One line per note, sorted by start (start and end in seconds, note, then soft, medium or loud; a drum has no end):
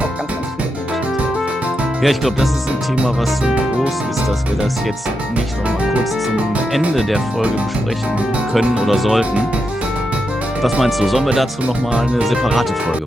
0.00 0.12 F2 medium
0.00 0.57 F3 medium
0.00 0.18 C4 soft
0.00 0.27 E4 medium
0.00 0.18 E4 soft
0.00 0.28 A4 medium
0.00 0.18 A4 soft
0.00 0.29 C5 medium
0.00 0.29 F5 medium
0.00 pandeiro medium
0.16 pandeiro soft
0.28 0.54 F2 medium
0.28 0.69 C4 medium
0.28 0.42 E4 soft
0.28 0.69 E4 medium
0.28 0.42 A4 soft
0.28 0.70 A4 medium
0.28 0.43 C5 soft
0.28 0.43 F5 soft
0.28 pandeiro medium
0.43 0.53 E4 medium
0.43 0.53 A4 medium
0.43 0.53 C5 medium
0.43 0.53 F5 medium
0.43 pandeiro soft
0.59 1.10 F2 medium
0.59 1.16 C3 soft
0.59 pandeiro medium
0.75 1.00 C4 medium
0.75 1.00 E4 medium
0.75 1.00 A4 medium
0.75 0.87 A4 soft
0.75 0.88 C5 soft
0.75 0.88 F5 soft
0.75 pandeiro soft
0.88 1.02 E4 medium
0.88 1.05 E4 medium
0.88 1.03 A4 medium
0.88 1.02 C5 medium
0.88 1.01 F5 medium
0.88 pandeiro medium
1.02 1.28 C4 medium
1.02 1.28 E4 medium
1.02 1.37 G4 medium
1.02 1.29 A4 medium
1.02 1.18 A4 soft
1.02 1.17 C5 soft
1.02 1.17 F5 soft
1.02 pandeiro medium
1.19 1.69 F2 medium
1.19 1.76 F3 medium
1.19 1.46 E4 medium
1.19 1.47 A4 medium
1.19 1.48 C5 medium
1.19 1.48 F5 medium
1.19 pandeiro medium
1.34 1.59 C4 medium
1.34 1.59 E4 medium
1.34 1.59 A4 medium
1.34 1.62 A4 medium
1.34 pandeiro soft
1.47 1.60 E4 soft
1.47 1.61 A4 soft
1.47 1.61 C5 soft
1.47 1.61 F5 medium
1.47 pandeiro soft
1.61 2.02 C4 soft
1.61 1.71 E4 medium
1.61 2.02 E4 soft
1.61 1.77 F4 medium
1.61 1.72 A4 medium
1.61 2.03 A4 medium
1.61 1.72 C5 medium
1.61 1.72 F5 medium
1.61 pandeiro medium
1.78 2.16 C2 medium
1.78 2.35 C3 soft
1.78 1.92 E4 medium
1.78 2.20 E4 medium
1.78 1.92 A4 medium
1.78 1.93 C5 medium
1.78 1.93 F5 medium
1.78 pandeiro medium
1.94 2.22 A4 soft
1.94 2.21 C5 soft
1.94 2.20 F5 soft
1.94 pandeiro soft
2.07 2.27 C4 soft
2.07 2.27 E4 soft
2.07 2.27 A4 medium
2.07 pandeiro medium
2.21 2.35 C#2 medium
2.21 2.37 A4 soft
2.21 2.36 C5 soft
2.21 2.36 F5 soft
2.21 pandeiro medium
2.37 2.51 C2 loud
2.37 2.95 C3 soft
2.37 2.63 G3 soft
2.37 2.63 A#3 soft
2.37 2.66 D#4 medium
2.37 2.63 D#4 medium
2.37 2.67 A#4 medium
2.37 2.67 C5 medium
2.37 2.67 D#5 medium
2.37 pandeiro medium
2.54 pandeiro soft
2.66 2.92 C2 medium
2.66 3.07 G3 medium
2.66 3.08 A#3 medium
2.66 2.80 D#4 soft
2.66 3.08 D#4 medium
2.66 2.80 A#4 soft
2.66 2.81 C5 soft
2.66 2.81 D#5 soft
2.66 pandeiro medium
2.81 2.91 D#4 medium
2.81 2.91 A#4 medium
2.81 2.91 C5 medium
2.81 2.91 D#5 medium
2.81 pandeiro soft
2.97 3.48 C2 medium
2.97 3.54 G2 medium
2.97 pandeiro medium
3.13 3.38 G3 medium
3.13 3.38 A#3 medium
3.13 3.38 D#4 soft
3.13 3.26 A#4 soft
3.13 3.27 C5 soft
3.13 3.26 D#5 soft
3.13 pandeiro soft
3.26 3.41 D#4 medium
3.26 3.34 D#4 medium
3.26 3.41 A#4 medium
3.26 3.41 C5 medium
3.26 3.39 D#5 medium
3.26 pandeiro medium
3.41 3.67 D#3 medium
3.41 3.67 A3 soft
3.41 3.67 C4 medium
3.41 3.76 G4 medium
3.41 3.56 A#4 soft
3.41 3.56 C5 soft
3.41 3.55 D#5 soft
3.41 pandeiro soft
3.57 4.08 F2 medium
3.57 4.14 F2 medium
3.57 3.84 D#4 medium
3.57 3.85 A4 medium
3.57 3.86 C5 medium
3.57 3.87 F5 medium
3.57 pandeiro medium
3.73 3.98 D#3 soft
3.73 3.98 A3 soft
3.73 3.98 C4 medium
3.73 4.02 F4 medium
3.73 pandeiro soft
3.86 3.99 D#4 soft
3.86 3.99 A4 soft
3.86 4.00 C5 soft
3.86 4.00 F5 medium
3.86 pandeiro soft
4.00 4.41 D#3 soft
4.00 4.41 A3 medium
4.00 4.42 C4 medium
4.00 4.10 D#4 medium
4.00 4.46 D#4 medium
4.00 4.10 A4 medium
4.00 4.10 C5 medium
4.00 4.10 F5 medium
4.00 pandeiro soft
4.17 4.55 C2 medium
4.17 4.74 C3 soft
4.17 4.31 D#4 medium
4.17 4.31 A4 medium
4.17 4.31 C5 medium
4.17 4.32 F5 medium
4.17 pandeiro medium
4.33 4.61 A4 soft
4.33 4.60 C5 soft
4.33 4.59 F5 soft
4.33 pandeiro soft
4.46 4.66 D#3 soft
4.46 4.66 A3 soft
4.46 4.66 C4 medium
4.46 pandeiro medium
4.60 4.73 C2 medium
4.60 4.75 A4 soft
4.60 4.75 C5 soft
4.60 4.74 F5 soft
4.60 pandeiro medium
4.76 4.89 A#1 medium
4.76 5.33 A#2 soft
4.76 4.94 F3 soft
4.76 4.95 A3 soft
4.76 4.94 D4 medium
4.76 5.04 A4 medium
4.76 5.04 D5 medium
4.76 5.05 F5 medium
4.76 5.06 A#5 medium
4.76 pandeiro medium
4.92 pandeiro soft
5.05 5.31 A#1 medium
5.05 5.46 F3 medium
5.05 5.46 A3 medium
5.05 5.46 D4 medium
5.05 5.18 A4 soft
5.05 5.18 D5 soft
5.05 5.19 F5 soft
5.05 5.19 A#5 soft
5.05 pandeiro medium
5.19 5.29 A4 medium
5.19 5.29 D5 medium
5.19 5.29 F5 medium
5.19 5.30 A#5 medium
5.19 pandeiro soft
5.36 5.86 A#1 loud
5.36 5.93 F2 soft
5.36 pandeiro medium
5.51 5.76 F3 medium
5.51 5.76 A3 medium
5.51 5.76 D4 medium
5.51 5.64 D5 soft
5.51 5.64 F5 soft
5.51 5.65 A#5 soft
5.51 pandeiro soft
5.64 5.77 E4 medium
5.64 5.79 A4 medium
5.64 5.79 D5 medium
5.64 5.79 F5 medium
5.64 5.77 A#5 medium
5.64 pandeiro medium
5.78 6.05 F3 medium
5.78 6.05 A3 medium
5.78 6.05 D4 medium
5.78 6.12 G4 medium
5.78 5.94 D5 soft
5.78 5.94 F5 soft
5.78 5.93 A#5 soft
5.78 pandeiro medium
5.95 6.46 A#1 medium
5.95 6.52 A#2 medium
5.95 6.22 A4 medium
5.95 6.23 D5 medium
5.95 6.24 F5 medium
5.95 6.25 A#5 medium
5.95 pandeiro medium
6.10 6.35 F3 medium
6.10 6.36 A3 medium
6.10 6.36 D4 medium
6.10 6.40 A4 medium
6.10 pandeiro soft
6.24 6.37 A4 soft
6.24 6.38 D5 soft
6.24 6.38 F5 soft
6.24 6.38 A#5 soft
6.24 pandeiro medium
6.38 6.79 F3 medium
6.38 6.79 A3 medium
6.38 6.79 D4 medium
6.38 6.54 F4 medium
6.38 6.48 A4 medium
6.38 6.48 D5 medium
6.38 6.49 F5 medium
6.38 6.49 A#5 medium
6.38 pandeiro medium
6.55 6.93 F2 medium
6.55 7.11 F2 soft
6.55 6.97 E4 medium
6.55 6.68 A4 medium
6.55 6.69 D5 medium
6.55 6.69 F5 medium
6.55 6.69 A#5 medium
6.55 pandeiro medium
6.70 6.98 D5 soft
6.70 6.97 F5 soft
6.70 6.96 A#5 soft
6.70 pandeiro soft
6.83 7.03 F3 medium
6.83 7.03 A3 soft
6.83 7.03 D4 medium
6.83 pandeiro medium
6.97 7.11 F2 medium
6.97 7.13 D5 soft
6.97 7.13 F5 soft
6.97 7.12 A#5 soft
6.97 pandeiro medium
7.14 7.27 A1 medium
7.14 7.71 A2 soft
7.14 7.39 G3 soft
7.14 7.39 C4 soft
7.14 7.40 D#4 soft
7.14 7.42 G4 medium
7.14 7.42 C5 medium
7.14 7.43 D#5 medium
7.14 7.44 A5 medium
7.14 pandeiro medium
7.30 pandeiro soft
7.43 7.69 A1 medium
7.43 7.84 G3 medium
7.43 7.84 C4 medium
7.43 7.84 D#4 medium
7.43 7.57 G4 soft
7.43 7.57 C5 soft
7.43 7.58 D#5 soft
7.43 7.58 A5 soft
7.43 pandeiro medium
7.57 7.67 G4 medium
7.57 7.68 C5 medium
7.57 7.68 D#5 medium
7.57 7.68 A5 medium
7.57 pandeiro soft
7.74 8.25 A1 medium
7.74 8.30 A2 soft
7.74 pandeiro medium
7.89 8.14 G3 medium
7.89 8.14 C4 medium
7.89 8.15 D#4 medium
7.89 8.02 C5 soft
7.89 8.02 D#5 soft
7.89 8.03 A5 soft
7.89 pandeiro soft
8.02 8.19 D#4 medium
8.02 8.17 G4 medium
8.02 8.17 C5 medium
8.02 8.16 D#5 medium
8.02 8.15 A5 medium
8.02 pandeiro medium
8.16 8.43 A3 soft
8.16 8.43 C4 medium
8.16 8.43 F#4 medium
8.16 8.35 G4 medium
8.16 8.32 C5 soft
8.16 8.32 D#5 soft
8.16 8.31 A5 soft
8.16 pandeiro soft
8.33 8.59 D2 medium
8.33 8.90 D3 soft
8.33 8.61 D4 medium
8.33 8.51 F#4 medium
8.33 8.62 A4 medium
8.33 8.62 C5 medium
8.33 8.63 F#5 medium
8.33 pandeiro medium
8.49 8.74 A3 soft
8.49 8.74 C4 medium
8.49 8.74 F#4 medium
8.49 8.64 A#4 medium
8.49 pandeiro soft
8.62 8.90 D2 medium
8.62 8.75 D4 soft
8.62 9.24 F#4 medium
8.62 8.76 A4 soft
8.62 8.76 C5 soft
8.62 8.77 F#5 medium
8.62 pandeiro medium
8.76 9.17 A3 medium
8.76 9.17 C4 medium
8.76 8.86 D4 medium
8.76 9.18 F#4 medium
8.76 8.87 A4 medium
8.76 8.87 C5 medium
8.76 8.87 F#5 medium
8.76 pandeiro soft
8.93 9.20 C2 medium
8.93 9.50 A2 soft
8.93 9.07 D4 medium
8.93 9.07 A4 medium
8.93 9.07 C5 medium
8.93 9.07 F#5 medium
8.93 pandeiro medium
9.08 9.37 A4 soft
9.08 9.36 C5 soft
9.08 9.35 F#5 soft
9.08 pandeiro soft
9.22 9.49 A1 medium
9.22 9.50 A3 soft
9.22 9.50 C4 medium
9.22 9.70 F4 medium
9.22 9.51 F#4 soft
9.22 pandeiro medium
9.36 9.52 A4 soft
9.36 9.51 C5 soft
9.36 9.50 F#5 soft
9.36 pandeiro medium
9.53 9.66 G1 medium
9.53 10.09 G2 soft
9.53 9.70 F3 soft
9.53 9.70 A#3 soft
9.53 9.71 D4 medium
9.53 9.81 G4 medium
9.53 9.82 A#4 medium
9.53 9.82 D5 medium
9.53 9.82 F5 medium
9.53 pandeiro medium
9.68 9.84 G4 medium
9.68 pandeiro soft
9.81 10.07 G1 medium
9.81 10.10 F3 medium
9.81 10.10 A#3 medium
9.81 10.10 D4 medium
9.81 9.94 G4 soft
9.81 10.30 A4 medium
9.81 9.95 A#4 soft
9.81 9.96 D5 soft
9.81 9.96 F5 soft
9.81 pandeiro medium
9.96 10.05 G4 medium
9.96 10.06 A#4 medium
9.96 10.06 D5 medium
9.96 10.06 F5 medium
9.96 pandeiro soft
10.12 10.63 G1 medium
10.12 10.69 D3 soft
10.12 pandeiro medium
10.27 10.52 F3 soft
10.27 10.52 A#3 medium
10.27 10.53 D4 medium
10.27 10.41 A#4 soft
10.27 10.43 C5 medium
10.27 10.41 D5 soft
10.27 10.41 F5 soft
10.27 pandeiro soft
10.41 10.55 G4 soft
10.41 10.56 A#4 medium
10.41 11.61 D5 medium
10.41 10.55 D5 medium
10.41 10.53 F5 medium
10.41 pandeiro medium
10.54 10.81 F3 medium
10.54 10.81 A#3 medium
10.54 10.81 D4 medium
10.54 10.71 A#4 soft
10.54 10.70 D5 soft
10.54 10.69 F5 soft
10.54 pandeiro soft
10.72 11.22 G1 medium
10.72 11.28 G2 medium
10.72 10.99 G4 medium
10.72 11.00 A#4 medium
10.72 11.01 D5 medium
10.72 11.01 F5 medium
10.72 pandeiro medium
10.87 11.12 F3 medium
10.87 11.12 A#3 soft
10.87 11.12 D4 medium
10.87 pandeiro soft
11.00 11.13 G4 soft
11.00 11.14 A#4 medium
11.00 11.15 D5 soft
11.00 11.15 F5 soft
11.00 pandeiro medium
11.14 11.55 F3 medium
11.14 11.55 A#3 medium
11.14 11.56 D4 medium
11.14 11.25 G4 medium
11.14 11.25 A#4 medium
11.14 11.25 D5 medium
11.14 11.25 F5 medium
11.14 pandeiro medium
11.31 11.69 D2 medium
11.31 11.87 D3 soft
11.31 11.45 G4 medium
11.31 11.45 A#4 medium
11.31 11.46 D5 medium
11.31 11.45 F5 medium
11.31 pandeiro medium
11.47 11.75 A#4 soft
11.47 11.74 D5 soft
11.47 11.73 F5 soft
11.47 pandeiro soft
11.60 11.88 F3 soft
11.60 11.88 A#3 medium
11.60 11.88 D4 medium
11.60 pandeiro medium
11.74 11.88 A#1 medium
11.74 11.90 A#4 soft
11.74 11.89 D5 soft
11.74 11.89 F5 soft
11.74 pandeiro soft
11.90 12.04 C2 medium
11.90 12.47 C3 soft
11.90 12.08 A#3 soft
11.90 12.18 D#4 medium
11.90 12.08 D#4 soft
11.90 12.09 G4 medium
11.90 12.19 A#4 medium
11.90 12.20 C5 medium
11.90 12.20 D#5 medium
11.90 pandeiro medium
12.08 pandeiro soft
12.19 12.45 C2 medium
12.19 12.60 A#3 medium
12.19 12.32 D#4 soft
12.19 12.60 D#4 medium
12.19 12.60 G4 medium
12.19 12.33 A#4 medium
12.19 12.33 A#4 soft
12.19 12.33 C5 soft
12.19 12.33 D#5 soft
12.19 pandeiro medium
12.33 12.43 D#4 medium
12.33 12.44 A#4 medium
12.33 12.48 C5 medium
12.33 12.44 C5 medium
12.33 12.44 D#5 medium
12.33 pandeiro soft
12.50 12.99 E2 medium
12.50 12.99 G2 soft
12.50 12.68 A#4 medium
12.50 pandeiro medium
12.65 12.90 A#3 medium
12.65 12.90 D#4 medium
12.65 12.90 G4 medium
12.65 12.95 A4 medium
12.65 12.78 A#4 soft
12.65 12.79 C5 soft
12.65 12.79 D#5 soft
12.65 pandeiro soft
12.79 12.93 D#4 medium
12.79 12.93 A#4 medium
12.79 12.93 C5 medium
12.79 12.91 D#5 medium
12.79 pandeiro medium
12.92 12.99 D#3 medium
12.92 12.99 A3 medium
12.92 12.99 C4 medium
12.92 12.99 G4 medium
12.92 12.99 A#4 soft
12.92 12.99 C5 soft
12.92 12.99 D#5 soft
12.92 pandeiro medium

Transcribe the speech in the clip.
auch ganz, ganz viele Menschen trifft. Ja, ich glaube, das ist ein Thema, was so groß ist, dass wir das jetzt nicht noch mal kurz zum Ende der Folge besprechen können oder sollten. Was meinst du? Sollen wir dazu noch mal eine separate Folge